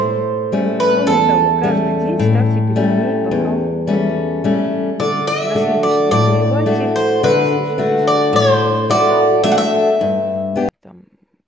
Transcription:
Already playing: A2 C5
0.52 G3 A3 C#4
0.80 B4
1.07 E2 A4
1.63 G3 A3 C#4
2.19 A2
2.76 G3 A3 C#4
3.31 E2
3.87 G3 A3 C#4
4.44 G3 A3 C#4
5.00 D3 D5
5.27 E5
5.55 A3 D4 F#4
5.83 D5
6.11 A2 D5
6.66 A3 D4 F#4
6.96 C5
7.23 D3 B4
7.78 A3 D4 F#4
8.07 D5
8.33 A2 C5
8.89 A3 D4 F#4 D5
9.44 A3 D4 F#4 E5
9.52 F#5
9.58 E5
10.01 G2
10.56 B3 D4 G4

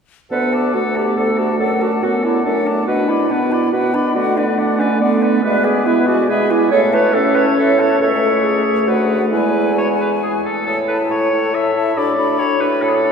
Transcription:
0.31 D2 B3 A4 B4 F#5
0.53 A4 D5 A5
0.74 D2 A3 F#4 A4 F#5
0.95 G4 D5 A5
1.17 D2 A4 F#5
1.38 F#4 D5 A5
1.59 F#2 A4 F#5
1.81 F#4 D5 A5
2.02 F#2 B3 F#4 A4 F#5
2.24 E4 D5 A5
2.44 F#2 A3 D4 A4 F#5
2.52 C#4
2.59 D4
2.67 D5 A5
2.87 B2 D4 F#4 B4 F#5
3.08 E4 D5 B5
3.30 B2 B3 D4 B4 F#5
3.52 E4 D5 B5
3.73 B2 B3 F#4 B4 F#5
3.94 D4 D5 B5
4.15 D3 A3 F#4 D5 F#5
4.37 D4 B4 D5
4.57 D3 D4 D5 F#5
4.78 C#4 B4 D5
5.00 D3 B3 D5 F#5
5.22 B4 D5
5.43 B2 G#3 B4 E5
5.64 G#4 D5 G#5
5.86 B2 B3 E4 B4 E5
6.07 F#4 D5 G#5
6.29 B2 G#3 G#4 B4 E5
6.51 E4 D5 G#5
6.71 A2 A3 A4 C#5 E5
6.93 B4 C#5 A5
7.13 A2 C#4 A4 E5
7.35 B4 C#5 A5
7.57 A2 A4 C#5 E5
7.79 A4 C#5 A5
8.01 C#2 A3 A4 C#5 E5
8.43 G#4
8.87 D2 F#4 B4 F#5
9.31 E2 G#3 E4 B4 G#5
9.77 C#5
10.00 B4
10.23 G#4
10.45 A4
10.66 A2 A4
10.88 E4 A4 B4 A5
11.10 A2 C#5
11.32 E4 A4 A5
11.53 A2 E5
11.75 E4 A4 A5
11.96 A2 D4 F#4 D5 B5
12.17 D4 F#4 B5
12.39 A2 C#5
12.60 D4 F#4 B4 B5
12.82 A2 A4
12.89 G#4
12.95 A4
13.03 D4 F#4 B5

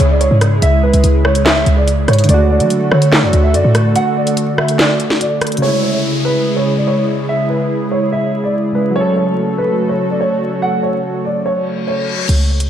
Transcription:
Already playing: C#3 G#3 E4 G#4
0.00 C#2
0.10 D5
0.21 C#5, closed hi-hat
0.31 G#2
0.41 cross-stick, closed hi-hat
0.62 C#2 E5, closed hi-hat
0.83 B4
0.93 C#2, closed hi-hat
1.04 C#2, closed hi-hat
1.25 C#5, cross-stick
1.35 closed hi-hat
1.46 E5, snare, clap
1.66 C#2, closed hi-hat
1.77 D5
1.88 closed hi-hat
2.08 G#2 C#5, cross-stick, closed hi-hat
2.13 closed hi-hat
2.19 closed hi-hat
2.24 D3, closed hi-hat
2.29 D2 D3 A3 F#4 A4 D5, closed hi-hat
2.34 F#4
2.50 D5
2.60 F#3, closed hi-hat
2.70 closed hi-hat
2.91 D3 C#5, cross-stick
3.02 closed hi-hat
3.12 snare, clap
3.23 F#2 D5
3.33 D2, closed hi-hat
3.44 E5
3.54 F#2 D5, closed hi-hat
3.64 A2
3.75 cross-stick, closed hi-hat
3.96 F#5, closed hi-hat
4.16 D5
4.27 closed hi-hat
4.37 closed hi-hat
4.58 E5, cross-stick
4.68 closed hi-hat
4.79 D5, snare, clap
5.00 closed hi-hat
5.10 snare
5.21 D5, closed hi-hat
5.41 cross-stick, closed hi-hat, open hi-hat
5.47 closed hi-hat
5.52 closed hi-hat
5.57 C#3, closed hi-hat
5.62 C#3 G#3 E4 G#4 C#5, downlifter
5.68 E4
5.83 C#5
6.25 B4
6.56 C#5
6.77 D5
6.87 C#5
7.29 E5
7.50 B4
7.92 C#5
8.12 E5
8.44 D5
8.72 C#3 G#3 B4
8.77 E4
8.90 F#3
8.95 A3 C#4 F#4 A4 C#5
9.00 A4
9.16 C#5
9.58 B4
9.89 C#5
10.10 D5
10.21 C#5
10.62 F#5
10.83 C#5
11.25 D5
11.46 C#5, reverse cymbal
11.87 C#5
12.29 C#2, closed hi-hat, crash
12.60 closed hi-hat

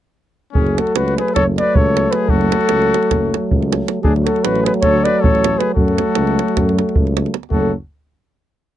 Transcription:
0.52 F#1 F#3 A3 C#4 G#4, davul low
0.67 davul high
0.78 F#4 A4, davul high
0.87 davul high
0.95 C#2 F#4 B4, davul high
1.08 davul high
1.18 G#4 B4, davul high
1.28 davul high
1.34 F#1 A4 C#5, davul high, davul low
1.58 B4 D5, davul high
1.75 C#2 A4 C#5, davul low
1.97 davul high
2.11 B4, davul high
2.15 G#4
2.28 F#1 F#4 A4, davul low
2.41 davul high
2.52 davul high
2.61 davul high
2.69 C#2, davul high
2.82 davul high
2.94 davul high
3.03 davul high
3.11 F#1, davul high, davul low
3.34 davul high
3.51 C#2, davul low
3.62 davul high
3.72 davul high
3.88 davul high
4.02 D2 F#3 A3 D4 G#4, davul low
4.16 davul high
4.24 F#4 A4, davul high
4.36 davul high
4.41 F#4 B4, davul high
4.46 A1
4.55 davul high
4.63 G#4 B4, davul high
4.74 davul high
4.81 A4 C#5, davul high, davul low
4.85 D2
5.03 B4 D5, davul high
5.20 A4 C#5
5.24 A1, davul low
5.35 davul high
5.44 davul high
5.58 G#4 B4, davul high
5.74 F#2 F#3 A3 F#4 A4, davul low
5.88 davul high
5.98 davul high
6.15 C#2, davul high
6.27 davul high
6.39 davul high
6.48 davul high
6.57 F#2, davul high, davul low
6.69 davul high
6.79 davul high
6.89 davul high
6.96 C#2, davul low
7.07 davul high
7.17 davul high
7.26 davul high
7.34 davul high
7.43 davul high
7.50 F#1 F#3 A3 F#4 A4, davul low

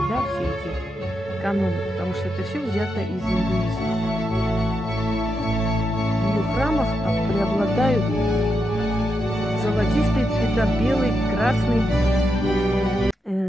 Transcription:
Already playing: C#3 F4 C#6
0.06 G#3
0.14 C#2 G#3 F4 C#5
0.23 C#5
0.42 C#2 G#3 F4 A4 C#5
0.61 D5
0.70 C#2 G#3 F4 G#4 C#5
0.79 F4
0.98 F#2 A3 F#4 A4 C#5
1.17 A3
1.26 F#2 A3 F#4 C#5
1.36 C#3
1.53 F#2 A3 F#4 A4
1.73 C#5
1.82 F#2 A3 F#4
1.92 F#4 B4
2.10 F#2 C#3 A3 F#4
2.28 A3 C#5
2.38 F#2 A3 F#4
2.47 C#3
2.66 F#2 A3 F#4 A4 F#5
2.85 C#5
2.93 F#2 A3 F#4 E5
3.03 F#4
3.09 B3 B4
3.20 A1 A2 A3 C#4 C#5 E5 A5
3.25 C#6
3.34 E3 A4 C#5 A5
3.47 A3 C#5 E5 C#6
3.62 A4 C#5 A5
3.76 A1 A2 F#4 A4 C#5 E5 F#5 C#6
3.89 E4 A4 C#5 A5
4.03 C#5 E5 C#6
4.16 E4 A4 C#5 E5 A5
4.30 A1 A2 F#4 C#5 E5 F#5 C#6
4.44 A4 C#5 A5
4.57 C#5 E5 C#6
4.71 A4 C#5 A5
4.82 A1 A2 A3 E4 C#5 E5 C#6
4.98 E3 A4 C#5 A5
5.10 A3 C#5 E5 C#6
5.25 E3 D4 A4 C#5 D5 A5
5.37 A1 A2 A3 C#4 C#5 E5 C#6
5.52 A4 C#5 A5
5.66 E3 C#5 E5 C#6
5.79 E4 A4 C#5 A5
5.92 A1 A2 A3 C#4 A4 C#5 E5 C#6
6.07 A4 C#5 A5
6.21 C#5 E5 C#6
6.34 D4 A4 C#5 D5 A5
6.47 A1 A2 A3 C#4 C#5 E5 C#6
6.61 A4 C#5 A5
6.76 C#5 E5 C#6
6.89 A4 C#5 A5
7.00 A1 A2 B3 E4
7.04 B4 C#5 E5 C#6
7.16 E3 A4 C#5 A5
7.29 A3 C#5 E5 C#6
7.43 E3 C#4 A4 C#5
7.47 A5
7.54 A1 A2 F#3 D4 F#4 D5
7.59 D5 F#5 A5
7.71 F#3 A4 F#5
7.75 F#5
7.83 A3 F#4 D5 A5
7.98 D4 A4 F#5
8.09 A1 A2 F#4 G#4 D5 G#5
8.14 A5
8.23 A4 F#5
8.28 F#5
8.38 F#4 D5 A5
8.51 F#4 A4 F#5
8.58 F#5
8.64 A1 A2 F#4 G#4 D5 G#5
8.70 A5
8.78 A4 F#5
8.84 F#5
8.91 F#4 D5
8.97 A5
9.04 A4 F#5
9.11 F#5
9.17 A1 A2 F#3 D4 F#4 D5 F#5
9.21 A2 F#4
9.25 A5
9.31 F#3 A4 F#5
9.38 F#5
9.45 A3 F#4 D5
9.52 A5
9.58 F#3 E4 A4 E5 F#5
9.66 F#5
9.71 A1 A2 F#3 F#4 D5
9.75 A2 D4 A5
9.84 A3 A4 F#5
9.89 F#5
9.98 F#3 F#4 D5
10.02 A5
10.11 D4 A4 F#5
10.15 F#5
10.26 A1 A2 F#3 F#4 D5 A5
10.31 D4
10.40 A4 F#5
10.53 F#4 D5 A5
10.65 E4 A4 E5 F#5
10.79 A1 A2 F#3 D4 F#4 D5 A5
10.95 A4 F#5
11.08 F#4 D5 A5
11.21 A4 F#5
11.35 A1 A2 D4 F#4 D5 A5
11.48 F#3 A4 F#5
11.62 A3 F#4 D5 A5
11.75 F#3 A4 F#5
11.88 B1 B2 G3 D4 B4 D5 G5 B5
11.92 D5
12.02 B3 G4 B4 G5
12.15 G3 B4 D5 B5
12.28 D4 G4 B4
12.33 G5
12.42 B1 B2 G3 G4 B4 D5 G5 B5
12.56 G4 B4 G5
12.68 B4 D5
12.73 B5
12.82 F#4 G4 B4 F#5 G5 B5
12.95 B1 B2 G3 G4 B4 D5 G5 B5

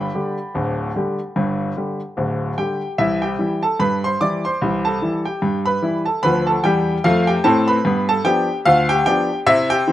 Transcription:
Already playing: D5 G5 B5
0.15 D3 G3 G4
0.55 D1 D2
0.96 D3 G3 G4
1.36 G1 G2
1.77 D3 G3 G4
2.17 D1 D2
2.58 D3 G3 G4 G5
2.98 C2 E3 E4 E5
3.22 G4 G5
3.39 E3 G3 E4
3.63 A4 A5
3.80 G2 B4 B5
4.04 C5 C6
4.21 E3 G3 E4 D5 D6
4.45 C5 C6
4.62 C2 E3
4.85 A4 A5
5.02 E3 G3 E4
5.25 G4 G5
5.42 G2
5.66 B4 B5
5.82 E3 G3 E4
6.06 A4 A5
6.23 D2 F3 B4 B5
6.47 A4 A5
6.64 E2 G3 G4 G5
7.04 F2 A3 F4 F5
7.27 G4 G5
7.44 A2 C4 A4 A5
7.68 B4 B5
7.85 G2 B3
8.09 A4 A5
8.24 F3 B3 D4 G4 G5
8.65 D2 F4 F5
8.89 G4 G5
9.06 F3 B3 D4 G4 G5
9.46 C3 E4 E5
9.70 G4 G5
9.88 E3 C4

